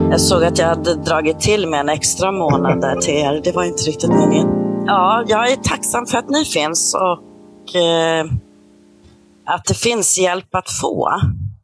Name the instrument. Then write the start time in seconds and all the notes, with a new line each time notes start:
grand piano
Already playing: F2 D#3 A3 G4 A4 A5
2.36 D5
2.50 F3 C4 A4
2.89 C5
3.54 A4
4.03 A#2 F3
4.08 G#3 C4 D4 A#5
4.14 G4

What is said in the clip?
Jag såg att jag hade dragit till med en extra månad där till er. Det var inte riktigt meningen. Ja, jag är tacksam för att ni finns och eh, att det finns hjälp att få.